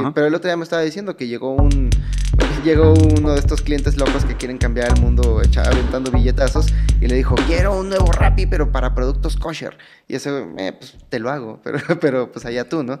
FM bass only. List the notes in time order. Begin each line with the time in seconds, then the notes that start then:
1.58 F#1
2.83 F#2
3.24 D#1
4.90 B1
6.14 F#1
6.55 G#1
8.00 F#1
8.21 F#1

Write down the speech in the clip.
pero el otro día me estaba diciendo que llegó un Llegó uno de estos clientes locos que quieren cambiar el mundo aventando billetazos y le dijo, quiero un nuevo Rappi, pero para productos kosher. Y ese, eh, pues te lo hago, pero, pero pues allá tú, ¿no?